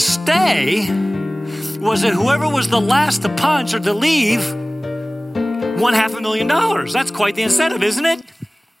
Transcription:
Already playing: D4 A4 C5
0.08 F3
0.34 G#3 D#4 F#4
0.88 G3 D4 F4
1.13 D#3
1.92 G3 D4 F4
2.19 A#2
2.72 G3 D4 F4
3.25 F3 D#4 A#4 D5
4.29 C3 D#4 A#4 D5
4.83 D#4 A#4 D5
5.35 A#3 D4 A4 C5
5.61 D4 A4 C5
6.39 F3 D4 A4 C5
7.45 B3 F4 G4 D5

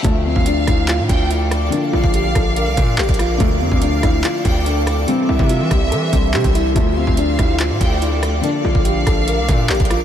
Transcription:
0.02 D2 D3 F3 A3 A4 D5 F5 D6, kick, closed hi-hat
0.06 D4 F4
0.26 C4 F5
0.36 D2, kick
0.46 D4, closed hi-hat
0.67 D2 E4, kick, cross-stick, closed hi-hat
0.88 F4, clap, closed hi-hat
0.99 A2
1.09 D2 G5, kick, closed hi-hat
1.31 E4, closed hi-hat
1.51 cross-stick, closed hi-hat
1.70 D3 F3 A#3 D4 A#4, closed hi-hat
1.74 D4 F4
1.93 A#1 F4 F5
2.04 A#1, kick
2.14 G4, closed hi-hat
2.35 A#1 A4, kick, cross-stick, closed hi-hat
2.56 A#4, closed hi-hat
2.67 C2
2.77 A#2, kick, closed hi-hat
2.98 A1 G4, clap, closed hi-hat
3.03 closed hi-hat
3.09 A#1, kick, closed hi-hat
3.14 closed hi-hat
3.19 F4, cross-stick, closed hi-hat
3.37 D2 D3 F3 A3 A4 D6, kick, closed hi-hat
3.41 D4 F4
3.61 F2 C4 F5
3.72 D2, kick
3.82 D4, closed hi-hat
4.03 D2 E4, kick, cross-stick, closed hi-hat
4.24 F4, clap, closed hi-hat
4.45 D2 G5, kick, closed hi-hat
4.66 D4, closed hi-hat
4.87 cross-stick, closed hi-hat
5.05 C3 E3 G3 C4 G4 C5 E5 C6, closed hi-hat
5.09 C4 E4
5.29 C2 E4 E5
5.39 C3, kick
5.49 F4, closed hi-hat
5.60 E3
5.71 C2 G4, kick, cross-stick, closed hi-hat
5.91 E3 A4, closed hi-hat
6.11 C2 C3 E3 G3 C4 D4, kick, closed hi-hat
6.34 C3 G4, clap, closed hi-hat
6.44 C2, kick, closed hi-hat
6.55 E4, closed hi-hat
6.73 D2 D3 F3 A3 A4 D5 F5 D6, kick, closed hi-hat
6.78 D4 F4
6.97 C4 F5
7.07 D2, kick
7.17 D4, closed hi-hat
7.39 D2 E4, kick, cross-stick, closed hi-hat
7.60 F4, clap, closed hi-hat
7.70 A2
7.81 D2 G5, kick, closed hi-hat
8.02 E4, closed hi-hat
8.23 cross-stick, closed hi-hat
8.41 D3 F3 A#3 D4 A#4 D6, closed hi-hat
8.45 D4 F4
8.64 A#1 F4 F5
8.75 A#1, kick
8.85 G4, closed hi-hat
9.07 A#1 A4, kick, cross-stick, closed hi-hat
9.28 A#4, closed hi-hat
9.38 C2
9.48 A#2, kick, closed hi-hat
9.69 A1 G4, clap, closed hi-hat
9.75 closed hi-hat
9.80 A#1, kick, closed hi-hat
9.85 closed hi-hat
9.90 F4, cross-stick, closed hi-hat

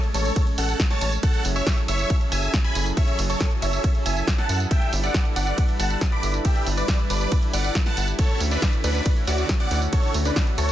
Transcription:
Already playing: G#3 A3 C#4
0.04 closed hi-hat
0.14 A1 A4 C#5, open hi-hat, tambourine
0.25 closed hi-hat, tambourine
0.36 kick, closed hi-hat, ride, tambourine
0.47 closed hi-hat
0.58 A1 A4 F#5, open hi-hat, tambourine
0.69 closed hi-hat, tambourine
0.80 kick, snare, closed hi-hat, ride, tambourine
0.91 C#5 A5, snare, closed hi-hat
1.01 A1, open hi-hat, tambourine
1.12 closed hi-hat, tambourine
1.23 F#3 E4 G#4 A4 F#5, kick, closed hi-hat, ride, tambourine
1.34 closed hi-hat
1.45 F#1, open hi-hat, tambourine
1.56 C#5 E5, closed hi-hat, tambourine
1.67 kick, snare, closed hi-hat, ride, tambourine
1.77 closed hi-hat
1.88 F#1 C#5 E5, open hi-hat, tambourine
1.99 closed hi-hat, tambourine
2.10 kick, closed hi-hat, ride, tambourine
2.21 closed hi-hat
2.32 F#1 E5 G#5, open hi-hat, tambourine
2.43 closed hi-hat, tambourine
2.54 kick, snare, closed hi-hat, ride, tambourine
2.64 G#5 B5, closed hi-hat
2.75 F#1, open hi-hat, tambourine
2.86 closed hi-hat, tambourine
2.97 C#5 E5, kick, closed hi-hat, ride, tambourine
3.08 closed hi-hat
3.19 F#1, open hi-hat, tambourine
3.30 A4 C#5, closed hi-hat, tambourine
3.41 kick, snare, closed hi-hat, ride
3.51 closed hi-hat
3.62 F#1 C#5 E5, open hi-hat, tambourine
3.73 closed hi-hat, tambourine
3.84 kick, closed hi-hat, ride, tambourine
3.95 closed hi-hat
4.06 F#1 E5 G#5, open hi-hat, tambourine
4.17 closed hi-hat, tambourine
4.27 kick, snare, closed hi-hat, ride, tambourine
4.38 F#5 A5, snare, closed hi-hat
4.49 F#2, open hi-hat, tambourine
4.60 closed hi-hat, tambourine
4.71 G3 D4 B4 E5 G5, kick, closed hi-hat, ride, tambourine
4.82 closed hi-hat
4.93 G1, open hi-hat, tambourine
5.04 D5 F#5, closed hi-hat, tambourine
5.14 kick, snare, closed hi-hat, ride
5.25 closed hi-hat
5.36 G1 D5 F#5, open hi-hat, tambourine
5.47 closed hi-hat, tambourine
5.58 kick, closed hi-hat, ride, tambourine
5.69 closed hi-hat
5.80 G1 F#5 A5, open hi-hat, tambourine
5.90 closed hi-hat, tambourine
6.01 kick, snare, closed hi-hat, ride, tambourine
6.12 B5 D6, closed hi-hat
6.23 G1, open hi-hat, tambourine
6.34 closed hi-hat, tambourine
6.45 G4 E5, kick, closed hi-hat, ride, tambourine
6.56 closed hi-hat
6.67 G1, open hi-hat, tambourine
6.77 B4 D5, closed hi-hat, tambourine
6.88 kick, snare, closed hi-hat, ride
6.99 closed hi-hat
7.10 G1 B4 D5, open hi-hat, tambourine
7.21 closed hi-hat, tambourine
7.32 kick, closed hi-hat, ride, tambourine
7.43 closed hi-hat
7.53 G1 D5 F#5, open hi-hat, tambourine
7.64 closed hi-hat, tambourine
7.75 kick, snare, closed hi-hat, ride, tambourine
7.86 F#5 A5, snare, closed hi-hat
7.97 G1, open hi-hat, tambourine
8.08 closed hi-hat, tambourine
8.19 D3 A3 C#4 F#4 A4 C#5, kick, closed hi-hat, ride, tambourine
8.30 closed hi-hat
8.40 D2, open hi-hat, tambourine
8.51 D4 B4, closed hi-hat, tambourine
8.62 kick, snare, closed hi-hat, ride, tambourine
8.73 closed hi-hat
8.84 D2 D4 B4, open hi-hat, tambourine
8.95 closed hi-hat, tambourine
9.06 kick, closed hi-hat, ride, tambourine
9.17 closed hi-hat
9.27 D2 F#4 D5, open hi-hat, tambourine
9.38 closed hi-hat, tambourine
9.49 kick, snare, closed hi-hat, ride, tambourine
9.60 D5 F#5, closed hi-hat
9.71 D2, open hi-hat, tambourine
9.82 closed hi-hat, tambourine
9.93 A4 C#5, kick, closed hi-hat, ride, tambourine
10.04 closed hi-hat
10.14 D2, open hi-hat, tambourine
10.25 D4 B4, closed hi-hat, tambourine
10.36 kick, snare, closed hi-hat, ride, tambourine
10.47 closed hi-hat
10.58 D2 A4 C#5, open hi-hat, tambourine

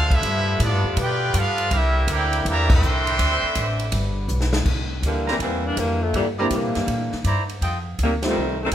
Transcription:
Already playing: D2 A3 D4 A4 C5 F5
0.10 F3 B3 D4 E4 A4 B4 E5, kick, ride
0.21 G2 F3 B3 G4, kick, ride
0.59 A2 F3 B3 D4 D5, kick, hi-hat pedal, ride
0.64 F4 A4
0.72 G2
0.84 F2
0.96 B2 B3 D4 G4, kick, ride
1.00 F4 B4 D5 G5
1.34 G2 B3 D4 F4 A4 B4 F5, kick, hi-hat pedal, ride
1.58 ride
1.71 C2 D3 G3 A#3 C4 D4 E4 G4 A#4 E5, kick, ride
2.08 D2 A#3 E4 G4 A#4 D5 G5, kick, hi-hat pedal, ride
2.12 E4
2.33 ride
2.45 E2 E3 G3 A#3 D5 A#5, kick, ride
2.49 G4 E5
2.70 E3 G3 C4 A#4 E5 G5 C6, kick, crash
2.82 C2, hi-hat pedal
3.07 ride
3.17 D2 A3 C4 D4, kick, ride
3.43 muted upright bass stroke
3.55 A1, kick, hi-hat pedal, ride
3.79 ride
3.92 G1 G3 B3, kick, ride
4.28 B1, hi-hat pedal
4.41 snare
4.53 snare
4.66 C2, kick, crash
5.02 D2 D3 E3, kick, hi-hat pedal, ride
5.06 G3 A#3
5.28 E3 G3 A#3 C4 E4 C5 D5 A#5, snare
5.39 E2 E3 G3 A#3 C4, kick, ride
5.64 E3 G3 A#3 D4
5.76 F2 D3 E3 G3 A#3, kick, hi-hat pedal, ride
6.01 A#2 D3 F3 A3
6.14 G2 A#2 D3 E3 G3, kick, ride
6.39 A#2 D3 E3 G3 A#3 C4 D4 E4 C5 D5 A#5
6.50 C3 D3 E3 G3 A#3, kick, hi-hat pedal, ride
6.64 A#2
6.75 G2, snare, ride
6.87 A#2, kick, ride
7.12 muted upright bass stroke, snare
7.24 G2 E4 C5 D5 A#5, kick, hi-hat pedal, ride
7.49 ride
7.61 F2 F4 A4 D#5 G5, kick, ride
7.98 D2, kick, hi-hat pedal, ride
8.03 C3 D#3 G3 A#3
8.22 G3 A3 C4 D#4 F4, snare, ride
8.27 D#3 G3 A3 C4
8.36 C2
8.63 D#3 G3 A3 C4

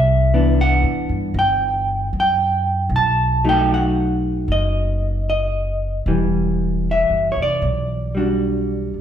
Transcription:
Already playing: C2 E5
0.34 E3 B3 D4
0.61 F#5
0.83 E2
1.09 G2
1.34 G1
1.39 G5
2.13 F#2
2.20 G5
2.89 B1
2.96 A5
3.44 F#3 A3 D#4
3.49 G5
3.74 F#5
4.48 F#1 D#5
5.30 D#5
6.06 E1 E3 G3
6.91 E5
7.10 F#1
7.32 C#5
7.36 F1
7.42 D5
7.62 B1
8.15 G3 D4 F#4
8.94 muted upright bass stroke

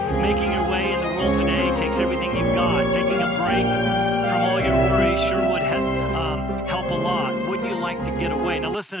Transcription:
0.05 C#2 C#3 F3 C4 F4 G#4 G#5
0.45 G#3 F4
0.82 F3 G#3 C4 F4 C5 C6
1.01 D#5 D#6
1.19 C#2 C#3 F3 C4 C#5 C#6
1.57 F3 G#3 C4 F4 C5 C6
1.76 A#4 A#5
1.96 F3 G#3 C4 F4 C5 C6
2.32 A#1 A#2 G3 A#3 G4 C#5 C#6
2.71 G3 G4
3.09 G3 G4 F5 F6
3.47 A#1 A#2 G3 A#3 G5 G6
3.85 G3 G4
4.22 G3 G4 F5 F6
4.40 C#5 C#6
4.58 C2 C3 G3 C4 G4 E5 E6
4.97 G3 G4
5.29 F6
5.34 G3 C4 G4 E5 E6
5.70 C2 C3 G3 C4 C5 C6
6.08 G3 G4
6.48 G3 G4
6.65 C#5 C#6
6.83 C#2 C#3 F3 A#3 C5 C6
7.22 A#3 F4
7.60 F3 A#3 F4 A#4 A#5
7.97 C#2 C#3 F3 B3 G#4 G#5
8.38 B3 F4

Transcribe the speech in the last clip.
Making your way in the world today takes everything you've got. Taking a break from all your worries sure would he- um, help a lot. Wouldn't you like to get away? Now, listen